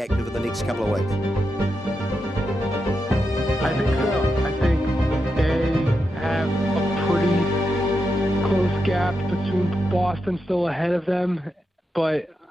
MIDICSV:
0, 0, Header, 1, 9, 480
1, 0, Start_track
1, 0, Key_signature, -2, "minor"
1, 0, Tempo, 501672
1, 100, Time_signature, 6, 3, 24, 8
1, 11272, End_track
2, 0, Start_track
2, 0, Title_t, "Violin section"
2, 0, Program_c, 0, 48
2, 90, Note_on_c, 0, 74, 40
2, 140, Note_off_c, 0, 74, 0
2, 336, Note_on_c, 0, 74, 28
2, 385, Note_off_c, 0, 74, 0
2, 452, Note_on_c, 0, 74, 40
2, 502, Note_off_c, 0, 74, 0
2, 570, Note_on_c, 0, 72, 29
2, 620, Note_off_c, 0, 72, 0
2, 686, Note_on_c, 0, 74, 31
2, 737, Note_off_c, 0, 74, 0
2, 809, Note_on_c, 0, 74, 39
2, 859, Note_off_c, 0, 74, 0
2, 932, Note_on_c, 0, 72, 33
2, 982, Note_off_c, 0, 72, 0
2, 1052, Note_on_c, 0, 74, 38
2, 1102, Note_off_c, 0, 74, 0
2, 1167, Note_on_c, 0, 74, 45
2, 1218, Note_off_c, 0, 74, 0
2, 1288, Note_on_c, 0, 72, 41
2, 1338, Note_off_c, 0, 72, 0
2, 1531, Note_on_c, 0, 74, 58
2, 1581, Note_off_c, 0, 74, 0
2, 1774, Note_on_c, 0, 74, 34
2, 1823, Note_off_c, 0, 74, 0
2, 1894, Note_on_c, 0, 74, 51
2, 1943, Note_off_c, 0, 74, 0
2, 2015, Note_on_c, 0, 72, 41
2, 2064, Note_off_c, 0, 72, 0
2, 2128, Note_on_c, 0, 74, 38
2, 2178, Note_off_c, 0, 74, 0
2, 2251, Note_on_c, 0, 74, 58
2, 2300, Note_off_c, 0, 74, 0
2, 2376, Note_on_c, 0, 72, 48
2, 2425, Note_off_c, 0, 72, 0
2, 2494, Note_on_c, 0, 74, 49
2, 2543, Note_off_c, 0, 74, 0
2, 2607, Note_on_c, 0, 74, 63
2, 2657, Note_off_c, 0, 74, 0
2, 2736, Note_on_c, 0, 72, 49
2, 2784, Note_off_c, 0, 72, 0
2, 2981, Note_on_c, 0, 75, 60
2, 3028, Note_off_c, 0, 75, 0
2, 3223, Note_on_c, 0, 75, 45
2, 3271, Note_off_c, 0, 75, 0
2, 3337, Note_on_c, 0, 75, 66
2, 3386, Note_off_c, 0, 75, 0
2, 3454, Note_on_c, 0, 74, 45
2, 3503, Note_off_c, 0, 74, 0
2, 3571, Note_on_c, 0, 75, 48
2, 3621, Note_off_c, 0, 75, 0
2, 3702, Note_on_c, 0, 75, 66
2, 3750, Note_off_c, 0, 75, 0
2, 3824, Note_on_c, 0, 74, 48
2, 3871, Note_off_c, 0, 74, 0
2, 3945, Note_on_c, 0, 75, 54
2, 3992, Note_off_c, 0, 75, 0
2, 4061, Note_on_c, 0, 75, 59
2, 4109, Note_off_c, 0, 75, 0
2, 4178, Note_on_c, 0, 74, 56
2, 4226, Note_off_c, 0, 74, 0
2, 4431, Note_on_c, 0, 75, 49
2, 4477, Note_off_c, 0, 75, 0
2, 4661, Note_on_c, 0, 75, 31
2, 4709, Note_off_c, 0, 75, 0
2, 4786, Note_on_c, 0, 75, 52
2, 4833, Note_off_c, 0, 75, 0
2, 4899, Note_on_c, 0, 74, 37
2, 4947, Note_off_c, 0, 74, 0
2, 5020, Note_on_c, 0, 75, 35
2, 5068, Note_off_c, 0, 75, 0
2, 5133, Note_on_c, 0, 75, 53
2, 5182, Note_off_c, 0, 75, 0
2, 5261, Note_on_c, 0, 74, 43
2, 5309, Note_off_c, 0, 74, 0
2, 5377, Note_on_c, 0, 75, 46
2, 5425, Note_off_c, 0, 75, 0
2, 5488, Note_on_c, 0, 75, 54
2, 5539, Note_off_c, 0, 75, 0
2, 5612, Note_on_c, 0, 74, 47
2, 5662, Note_off_c, 0, 74, 0
2, 5848, Note_on_c, 0, 74, 64
2, 9463, Note_off_c, 0, 74, 0
2, 11272, End_track
3, 0, Start_track
3, 0, Title_t, "Violin section"
3, 0, Program_c, 1, 48
3, 86, Note_on_c, 1, 74, 39
3, 774, Note_off_c, 1, 74, 0
3, 813, Note_on_c, 1, 72, 37
3, 1056, Note_off_c, 1, 72, 0
3, 1056, Note_on_c, 1, 70, 36
3, 1289, Note_on_c, 1, 74, 46
3, 1298, Note_off_c, 1, 70, 0
3, 2247, Note_on_c, 1, 72, 50
3, 2254, Note_off_c, 1, 74, 0
3, 2493, Note_off_c, 1, 72, 0
3, 2500, Note_on_c, 1, 70, 54
3, 2735, Note_on_c, 1, 74, 64
3, 2739, Note_off_c, 1, 70, 0
3, 2976, Note_on_c, 1, 75, 72
3, 2977, Note_off_c, 1, 74, 0
3, 3683, Note_off_c, 1, 75, 0
3, 3695, Note_on_c, 1, 77, 64
3, 3932, Note_off_c, 1, 77, 0
3, 3941, Note_on_c, 1, 75, 56
3, 4168, Note_on_c, 1, 74, 59
3, 4180, Note_off_c, 1, 75, 0
3, 4409, Note_off_c, 1, 74, 0
3, 4413, Note_on_c, 1, 72, 54
3, 5475, Note_off_c, 1, 72, 0
3, 5850, Note_on_c, 1, 70, 62
3, 9464, Note_off_c, 1, 70, 0
3, 11272, End_track
4, 0, Start_track
4, 0, Title_t, "French horn section"
4, 0, Program_c, 2, 60
4, 102, Note_on_c, 2, 67, 53
4, 547, Note_off_c, 2, 67, 0
4, 580, Note_on_c, 2, 65, 53
4, 807, Note_on_c, 2, 67, 61
4, 820, Note_off_c, 2, 65, 0
4, 1533, Note_off_c, 2, 67, 0
4, 1538, Note_on_c, 2, 62, 57
4, 2003, Note_on_c, 2, 60, 54
4, 2019, Note_off_c, 2, 62, 0
4, 2242, Note_on_c, 2, 58, 74
4, 2251, Note_off_c, 2, 60, 0
4, 2956, Note_off_c, 2, 58, 0
4, 2974, Note_on_c, 2, 67, 89
4, 3447, Note_on_c, 2, 65, 78
4, 3457, Note_off_c, 2, 67, 0
4, 3682, Note_on_c, 2, 67, 96
4, 3688, Note_off_c, 2, 65, 0
4, 4396, Note_off_c, 2, 67, 0
4, 4407, Note_on_c, 2, 63, 74
4, 5134, Note_off_c, 2, 63, 0
4, 5857, Note_on_c, 2, 67, 82
4, 9467, Note_off_c, 2, 67, 0
4, 11272, End_track
5, 0, Start_track
5, 0, Title_t, "String section"
5, 0, Program_c, 3, 48
5, 84, Note_on_c, 3, 62, 45
5, 84, Note_on_c, 3, 67, 41
5, 85, Note_on_c, 3, 58, 46
5, 85, Note_on_c, 3, 79, 41
5, 2933, Note_off_c, 3, 58, 0
5, 2933, Note_off_c, 3, 62, 0
5, 2986, Note_on_c, 3, 60, 71
5, 2989, Note_on_c, 3, 63, 65
5, 5814, Note_off_c, 3, 67, 0
5, 5814, Note_off_c, 3, 79, 0
5, 5864, Note_off_c, 3, 60, 0
5, 5864, Note_on_c, 3, 62, 71
5, 5865, Note_off_c, 3, 63, 0
5, 5866, Note_on_c, 3, 67, 69
5, 5866, Note_on_c, 3, 79, 69
5, 5869, Note_on_c, 3, 58, 72
5, 9471, Note_off_c, 3, 62, 0
5, 9472, Note_off_c, 3, 67, 0
5, 9472, Note_off_c, 3, 79, 0
5, 9473, Note_off_c, 3, 58, 0
5, 11272, End_track
6, 0, Start_track
6, 0, Title_t, "Viola section"
6, 0, Program_c, 4, 48
6, 94, Note_on_c, 4, 55, 42
6, 98, Note_on_c, 4, 70, 46
6, 143, Note_off_c, 4, 55, 0
6, 146, Note_off_c, 4, 70, 0
6, 336, Note_on_c, 4, 70, 29
6, 338, Note_on_c, 4, 55, 26
6, 385, Note_off_c, 4, 70, 0
6, 386, Note_off_c, 4, 55, 0
6, 449, Note_on_c, 4, 70, 46
6, 455, Note_on_c, 4, 55, 39
6, 499, Note_off_c, 4, 70, 0
6, 504, Note_off_c, 4, 55, 0
6, 573, Note_on_c, 4, 69, 31
6, 574, Note_on_c, 4, 55, 28
6, 622, Note_off_c, 4, 69, 0
6, 623, Note_off_c, 4, 55, 0
6, 697, Note_on_c, 4, 70, 33
6, 699, Note_on_c, 4, 55, 32
6, 746, Note_off_c, 4, 70, 0
6, 747, Note_off_c, 4, 55, 0
6, 808, Note_on_c, 4, 55, 47
6, 811, Note_on_c, 4, 70, 45
6, 859, Note_off_c, 4, 55, 0
6, 861, Note_off_c, 4, 70, 0
6, 932, Note_on_c, 4, 55, 38
6, 936, Note_on_c, 4, 69, 31
6, 981, Note_off_c, 4, 55, 0
6, 984, Note_off_c, 4, 69, 0
6, 1050, Note_on_c, 4, 70, 34
6, 1052, Note_on_c, 4, 55, 34
6, 1100, Note_off_c, 4, 70, 0
6, 1101, Note_off_c, 4, 55, 0
6, 1175, Note_on_c, 4, 55, 54
6, 1176, Note_on_c, 4, 70, 52
6, 1224, Note_off_c, 4, 55, 0
6, 1224, Note_off_c, 4, 70, 0
6, 1285, Note_on_c, 4, 55, 33
6, 1289, Note_on_c, 4, 69, 36
6, 1336, Note_off_c, 4, 55, 0
6, 1339, Note_off_c, 4, 69, 0
6, 1525, Note_on_c, 4, 55, 50
6, 1530, Note_on_c, 4, 70, 52
6, 1576, Note_off_c, 4, 55, 0
6, 1580, Note_off_c, 4, 70, 0
6, 1775, Note_on_c, 4, 55, 41
6, 1777, Note_on_c, 4, 70, 35
6, 1824, Note_off_c, 4, 55, 0
6, 1825, Note_off_c, 4, 70, 0
6, 1898, Note_on_c, 4, 70, 54
6, 1904, Note_on_c, 4, 55, 58
6, 1946, Note_off_c, 4, 70, 0
6, 1951, Note_off_c, 4, 55, 0
6, 2027, Note_on_c, 4, 55, 36
6, 2027, Note_on_c, 4, 69, 41
6, 2073, Note_off_c, 4, 55, 0
6, 2073, Note_off_c, 4, 69, 0
6, 2139, Note_on_c, 4, 70, 41
6, 2140, Note_on_c, 4, 55, 39
6, 2187, Note_off_c, 4, 70, 0
6, 2188, Note_off_c, 4, 55, 0
6, 2251, Note_on_c, 4, 55, 67
6, 2252, Note_on_c, 4, 70, 59
6, 2301, Note_off_c, 4, 55, 0
6, 2301, Note_off_c, 4, 70, 0
6, 2368, Note_on_c, 4, 55, 39
6, 2368, Note_on_c, 4, 69, 42
6, 2418, Note_off_c, 4, 55, 0
6, 2418, Note_off_c, 4, 69, 0
6, 2490, Note_on_c, 4, 55, 52
6, 2492, Note_on_c, 4, 70, 52
6, 2540, Note_off_c, 4, 55, 0
6, 2541, Note_off_c, 4, 70, 0
6, 2606, Note_on_c, 4, 55, 60
6, 2608, Note_on_c, 4, 70, 73
6, 2657, Note_off_c, 4, 55, 0
6, 2658, Note_off_c, 4, 70, 0
6, 2729, Note_on_c, 4, 69, 48
6, 2730, Note_on_c, 4, 55, 42
6, 2779, Note_off_c, 4, 69, 0
6, 2780, Note_off_c, 4, 55, 0
6, 2976, Note_on_c, 4, 55, 74
6, 2978, Note_on_c, 4, 72, 67
6, 3025, Note_off_c, 4, 55, 0
6, 3026, Note_off_c, 4, 72, 0
6, 3211, Note_on_c, 4, 55, 44
6, 3211, Note_on_c, 4, 72, 44
6, 3260, Note_off_c, 4, 55, 0
6, 3260, Note_off_c, 4, 72, 0
6, 3321, Note_on_c, 4, 72, 62
6, 3322, Note_on_c, 4, 55, 68
6, 3372, Note_off_c, 4, 72, 0
6, 3373, Note_off_c, 4, 55, 0
6, 3452, Note_on_c, 4, 55, 54
6, 3453, Note_on_c, 4, 70, 49
6, 3501, Note_off_c, 4, 55, 0
6, 3502, Note_off_c, 4, 70, 0
6, 3564, Note_on_c, 4, 55, 43
6, 3569, Note_on_c, 4, 72, 48
6, 3615, Note_off_c, 4, 55, 0
6, 3619, Note_off_c, 4, 72, 0
6, 3690, Note_on_c, 4, 72, 63
6, 3691, Note_on_c, 4, 55, 63
6, 3740, Note_off_c, 4, 72, 0
6, 3741, Note_off_c, 4, 55, 0
6, 3803, Note_on_c, 4, 55, 47
6, 3805, Note_on_c, 4, 70, 54
6, 3854, Note_off_c, 4, 55, 0
6, 3856, Note_off_c, 4, 70, 0
6, 3922, Note_on_c, 4, 55, 55
6, 3924, Note_on_c, 4, 72, 44
6, 3974, Note_off_c, 4, 55, 0
6, 3975, Note_off_c, 4, 72, 0
6, 4037, Note_on_c, 4, 72, 61
6, 4041, Note_on_c, 4, 55, 66
6, 4090, Note_off_c, 4, 72, 0
6, 4093, Note_off_c, 4, 55, 0
6, 4167, Note_on_c, 4, 55, 47
6, 4171, Note_on_c, 4, 70, 42
6, 4218, Note_off_c, 4, 55, 0
6, 4221, Note_off_c, 4, 70, 0
6, 4406, Note_on_c, 4, 55, 65
6, 4410, Note_on_c, 4, 72, 53
6, 4457, Note_off_c, 4, 55, 0
6, 4460, Note_off_c, 4, 72, 0
6, 4645, Note_on_c, 4, 55, 37
6, 4646, Note_on_c, 4, 72, 37
6, 4696, Note_off_c, 4, 55, 0
6, 4697, Note_off_c, 4, 72, 0
6, 4758, Note_on_c, 4, 55, 52
6, 4764, Note_on_c, 4, 72, 59
6, 4811, Note_off_c, 4, 55, 0
6, 4815, Note_off_c, 4, 72, 0
6, 4886, Note_on_c, 4, 70, 38
6, 4887, Note_on_c, 4, 55, 43
6, 4936, Note_off_c, 4, 70, 0
6, 4938, Note_off_c, 4, 55, 0
6, 5010, Note_on_c, 4, 72, 36
6, 5014, Note_on_c, 4, 55, 37
6, 5060, Note_off_c, 4, 72, 0
6, 5063, Note_off_c, 4, 55, 0
6, 5127, Note_on_c, 4, 55, 57
6, 5127, Note_on_c, 4, 72, 49
6, 5177, Note_off_c, 4, 55, 0
6, 5177, Note_off_c, 4, 72, 0
6, 5247, Note_on_c, 4, 55, 41
6, 5248, Note_on_c, 4, 70, 37
6, 5298, Note_off_c, 4, 55, 0
6, 5299, Note_off_c, 4, 70, 0
6, 5378, Note_on_c, 4, 55, 38
6, 5381, Note_on_c, 4, 72, 38
6, 5426, Note_off_c, 4, 55, 0
6, 5429, Note_off_c, 4, 72, 0
6, 5494, Note_on_c, 4, 55, 62
6, 5498, Note_on_c, 4, 72, 52
6, 5543, Note_off_c, 4, 55, 0
6, 5546, Note_off_c, 4, 72, 0
6, 5611, Note_on_c, 4, 55, 37
6, 5611, Note_on_c, 4, 70, 38
6, 5661, Note_off_c, 4, 55, 0
6, 5661, Note_off_c, 4, 70, 0
6, 5847, Note_on_c, 4, 55, 70
6, 9462, Note_off_c, 4, 55, 0
6, 11272, End_track
7, 0, Start_track
7, 0, Title_t, "Cello section"
7, 0, Program_c, 5, 48
7, 101, Note_on_c, 5, 43, 43
7, 149, Note_off_c, 5, 43, 0
7, 344, Note_on_c, 5, 43, 28
7, 391, Note_off_c, 5, 43, 0
7, 456, Note_on_c, 5, 43, 37
7, 505, Note_off_c, 5, 43, 0
7, 572, Note_on_c, 5, 43, 31
7, 622, Note_off_c, 5, 43, 0
7, 696, Note_on_c, 5, 43, 31
7, 745, Note_off_c, 5, 43, 0
7, 817, Note_on_c, 5, 43, 48
7, 866, Note_off_c, 5, 43, 0
7, 934, Note_on_c, 5, 43, 38
7, 983, Note_off_c, 5, 43, 0
7, 1062, Note_on_c, 5, 43, 32
7, 1110, Note_off_c, 5, 43, 0
7, 1173, Note_on_c, 5, 43, 45
7, 1222, Note_off_c, 5, 43, 0
7, 1298, Note_on_c, 5, 43, 35
7, 1346, Note_off_c, 5, 43, 0
7, 1536, Note_on_c, 5, 43, 48
7, 1585, Note_off_c, 5, 43, 0
7, 1774, Note_on_c, 5, 43, 33
7, 1823, Note_off_c, 5, 43, 0
7, 1895, Note_on_c, 5, 43, 53
7, 1944, Note_off_c, 5, 43, 0
7, 2020, Note_on_c, 5, 43, 39
7, 2067, Note_off_c, 5, 43, 0
7, 2135, Note_on_c, 5, 43, 47
7, 2184, Note_off_c, 5, 43, 0
7, 2254, Note_on_c, 5, 43, 65
7, 2303, Note_off_c, 5, 43, 0
7, 2375, Note_on_c, 5, 43, 48
7, 2424, Note_off_c, 5, 43, 0
7, 2499, Note_on_c, 5, 43, 45
7, 2547, Note_off_c, 5, 43, 0
7, 2615, Note_on_c, 5, 43, 61
7, 2664, Note_off_c, 5, 43, 0
7, 2736, Note_on_c, 5, 43, 44
7, 2784, Note_off_c, 5, 43, 0
7, 2973, Note_on_c, 5, 48, 68
7, 3022, Note_off_c, 5, 48, 0
7, 3223, Note_on_c, 5, 48, 43
7, 3270, Note_off_c, 5, 48, 0
7, 3338, Note_on_c, 5, 48, 69
7, 3386, Note_off_c, 5, 48, 0
7, 3460, Note_on_c, 5, 48, 49
7, 3508, Note_off_c, 5, 48, 0
7, 3586, Note_on_c, 5, 48, 55
7, 3632, Note_off_c, 5, 48, 0
7, 3706, Note_on_c, 5, 48, 72
7, 3753, Note_off_c, 5, 48, 0
7, 3818, Note_on_c, 5, 48, 50
7, 3866, Note_off_c, 5, 48, 0
7, 3936, Note_on_c, 5, 48, 42
7, 3985, Note_off_c, 5, 48, 0
7, 4062, Note_on_c, 5, 48, 57
7, 4110, Note_off_c, 5, 48, 0
7, 4182, Note_on_c, 5, 48, 40
7, 4229, Note_off_c, 5, 48, 0
7, 4418, Note_on_c, 5, 48, 58
7, 4467, Note_off_c, 5, 48, 0
7, 4656, Note_on_c, 5, 48, 36
7, 4705, Note_off_c, 5, 48, 0
7, 4774, Note_on_c, 5, 48, 49
7, 4824, Note_off_c, 5, 48, 0
7, 4898, Note_on_c, 5, 48, 38
7, 4946, Note_off_c, 5, 48, 0
7, 5016, Note_on_c, 5, 48, 41
7, 5065, Note_off_c, 5, 48, 0
7, 5141, Note_on_c, 5, 48, 58
7, 5189, Note_off_c, 5, 48, 0
7, 5258, Note_on_c, 5, 48, 44
7, 5307, Note_off_c, 5, 48, 0
7, 5379, Note_on_c, 5, 48, 41
7, 5428, Note_off_c, 5, 48, 0
7, 5505, Note_on_c, 5, 48, 52
7, 5552, Note_off_c, 5, 48, 0
7, 5626, Note_on_c, 5, 48, 38
7, 5673, Note_off_c, 5, 48, 0
7, 5864, Note_on_c, 5, 43, 59
7, 9471, Note_off_c, 5, 43, 0
7, 11272, End_track
8, 0, Start_track
8, 0, Title_t, "Double bass section"
8, 0, Program_c, 6, 48
8, 87, Note_on_c, 6, 31, 42
8, 138, Note_off_c, 6, 31, 0
8, 323, Note_on_c, 6, 31, 32
8, 374, Note_off_c, 6, 31, 0
8, 562, Note_on_c, 6, 31, 30
8, 614, Note_off_c, 6, 31, 0
8, 804, Note_on_c, 6, 31, 42
8, 855, Note_off_c, 6, 31, 0
8, 1052, Note_on_c, 6, 31, 30
8, 1101, Note_off_c, 6, 31, 0
8, 1291, Note_on_c, 6, 31, 36
8, 1341, Note_off_c, 6, 31, 0
8, 1525, Note_on_c, 6, 31, 53
8, 1576, Note_off_c, 6, 31, 0
8, 1770, Note_on_c, 6, 31, 41
8, 1820, Note_off_c, 6, 31, 0
8, 2011, Note_on_c, 6, 31, 37
8, 2060, Note_off_c, 6, 31, 0
8, 2258, Note_on_c, 6, 31, 58
8, 2306, Note_off_c, 6, 31, 0
8, 2489, Note_on_c, 6, 31, 41
8, 2539, Note_off_c, 6, 31, 0
8, 2740, Note_on_c, 6, 31, 47
8, 2787, Note_off_c, 6, 31, 0
8, 2981, Note_on_c, 6, 36, 70
8, 3028, Note_off_c, 6, 36, 0
8, 3221, Note_on_c, 6, 36, 48
8, 3269, Note_off_c, 6, 36, 0
8, 3460, Note_on_c, 6, 36, 52
8, 3508, Note_off_c, 6, 36, 0
8, 3699, Note_on_c, 6, 36, 67
8, 3747, Note_off_c, 6, 36, 0
8, 3936, Note_on_c, 6, 36, 44
8, 3985, Note_off_c, 6, 36, 0
8, 4170, Note_on_c, 6, 36, 44
8, 4220, Note_off_c, 6, 36, 0
8, 4420, Note_on_c, 6, 36, 59
8, 4468, Note_off_c, 6, 36, 0
8, 4662, Note_on_c, 6, 36, 40
8, 4709, Note_off_c, 6, 36, 0
8, 4892, Note_on_c, 6, 36, 39
8, 4942, Note_off_c, 6, 36, 0
8, 5133, Note_on_c, 6, 36, 53
8, 5183, Note_off_c, 6, 36, 0
8, 5375, Note_on_c, 6, 36, 37
8, 5424, Note_off_c, 6, 36, 0
8, 5619, Note_on_c, 6, 36, 39
8, 5667, Note_off_c, 6, 36, 0
8, 5863, Note_on_c, 6, 31, 63
8, 9470, Note_off_c, 6, 31, 0
8, 11272, End_track
9, 0, Start_track
9, 0, Title_t, "Taiko and cinematic ensemble drums"
9, 94, Note_on_c, 9, 41, 46
9, 190, Note_off_c, 9, 41, 0
9, 2977, Note_on_c, 9, 41, 83
9, 3072, Note_off_c, 9, 41, 0
9, 3335, Note_on_c, 9, 41, 59
9, 3431, Note_off_c, 9, 41, 0
9, 3691, Note_on_c, 9, 41, 68
9, 3787, Note_off_c, 9, 41, 0
9, 4049, Note_on_c, 9, 41, 73
9, 4145, Note_off_c, 9, 41, 0
9, 4413, Note_on_c, 9, 41, 82
9, 4509, Note_off_c, 9, 41, 0
9, 4775, Note_on_c, 9, 41, 62
9, 4871, Note_off_c, 9, 41, 0
9, 5131, Note_on_c, 9, 41, 72
9, 5226, Note_off_c, 9, 41, 0
9, 5497, Note_on_c, 9, 47, 80
9, 5593, Note_off_c, 9, 47, 0
9, 5614, Note_on_c, 9, 45, 74
9, 5710, Note_off_c, 9, 45, 0
9, 5739, Note_on_c, 9, 43, 78
9, 5835, Note_off_c, 9, 43, 0
9, 11272, End_track
0, 0, End_of_file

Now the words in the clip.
active in the next couple of weeks? I think so. I think they have a pretty close gap between Boston still ahead of them, but